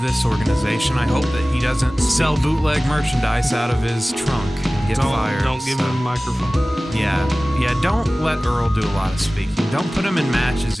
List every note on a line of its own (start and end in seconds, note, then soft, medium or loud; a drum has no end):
0.00 0.47 A#5 loud
0.08 0.43 B1 medium
0.08 open hi-hat medium
0.32 snare medium
0.45 0.65 C#2 loud
0.45 1.00 C#4 medium
0.45 1.01 D#4 medium
0.45 1.01 E4 medium
0.45 1.02 B4 medium
0.45 1.25 B5 loud
0.45 kick loud
0.45 ride medium
0.70 snare medium
0.85 1.57 C#2 loud
0.85 ride medium
1.05 1.95 C#4 medium
1.05 1.96 D#4 medium
1.05 1.97 E4 medium
1.05 snare soft
1.09 1.98 B4 loud
1.22 1.98 C#6 loud
1.22 snare loud
1.22 ride medium
1.60 3.09 G#1 medium
1.60 ride medium
1.82 kick loud
1.98 2.31 A#3 medium
1.98 2.30 B3 medium
1.98 2.30 F#4 medium
1.98 2.31 G#4 medium
1.98 2.38 B5 loud
1.98 kick loud
1.98 ride medium
2.36 2.74 A#5 loud
2.36 kick loud
2.36 ride medium
2.58 kick medium
2.74 4.35 F#5 loud
2.74 snare loud
2.74 ride medium
2.98 snare medium
3.12 3.46 G#1 medium
3.12 snare soft
3.12 ride medium
3.49 4.04 A#3 medium
3.49 4.05 E4 medium
3.49 4.05 F#4 medium
3.49 4.05 G#4 medium
3.49 ride medium
3.72 kick medium
3.88 ride medium
4.09 4.99 A#3 medium
4.09 5.00 E4 medium
4.09 5.01 F#4 medium
4.09 ride soft
4.13 5.01 G#4 loud
4.26 4.99 F#1 medium
4.26 snare loud
4.26 ride medium
4.64 5.05 G#5 medium
4.64 snare loud
4.64 ride medium
5.01 5.21 B1 loud
5.01 5.33 B3 medium
5.01 5.34 C#4 medium
5.01 5.34 D#4 medium
5.01 5.35 A#4 loud
5.01 5.82 A#5 loud
5.01 kick loud
5.01 ride medium
5.26 snare medium
5.40 kick loud
5.40 ride medium
5.78 6.41 B5 loud
5.78 snare loud
5.78 ride medium
6.16 6.50 B1 medium
6.16 open hi-hat medium
6.40 6.58 C#6 loud
6.40 snare medium
6.53 6.73 C#2 medium
6.53 7.08 C#4 medium
6.53 7.08 D#4 medium
6.53 7.09 E4 medium
6.53 7.09 B4 loud
6.53 6.93 D#6 loud
6.53 kick loud
6.53 ride medium
6.78 snare medium
6.92 7.65 C#2 medium
6.92 7.34 B5 loud
6.92 ride medium
7.12 8.03 C#4 medium
7.12 8.03 D#4 medium
7.12 8.04 E4 medium
7.16 8.05 B4 loud
7.16 snare soft
7.30 8.10 C#6 loud
7.30 snare loud
7.30 ride medium
7.68 9.17 G#1 medium
7.68 ride medium
7.90 kick loud
8.05 8.37 B3 medium
8.05 8.37 F#4 medium
8.05 8.38 G#4 medium
8.05 8.38 A#4 loud
8.05 9.21 D#6 loud
8.05 kick loud
8.05 ride medium
8.43 kick loud
8.43 ride medium
8.65 kick medium
8.82 snare loud
8.82 ride medium
9.05 snare medium
9.19 9.54 G#1 medium
9.19 snare soft
9.19 ride medium
9.57 10.12 A#3 medium
9.57 10.12 E4 medium
9.57 10.12 F#4 medium
9.57 10.13 G#4 medium
9.57 snare loud
9.57 ride medium
9.79 snare loud
9.79 ride medium
9.95 snare loud
9.95 ride medium
10.15 10.75 A#3 medium
10.15 10.75 E4 medium
10.15 10.75 F#4 medium
10.15 ride medium
10.19 10.75 G#4 medium
10.19 snare loud
10.33 10.75 F#1 medium
10.33 snare loud
10.33 ride medium
10.71 ride medium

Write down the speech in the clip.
this organization. I hope that he doesn't sell bootleg merchandise out of his trunk and get Don't, fired. don't give so- him a microphone. Yeah, yeah. Don't let Earl do a lot of speaking. Don't put him in matches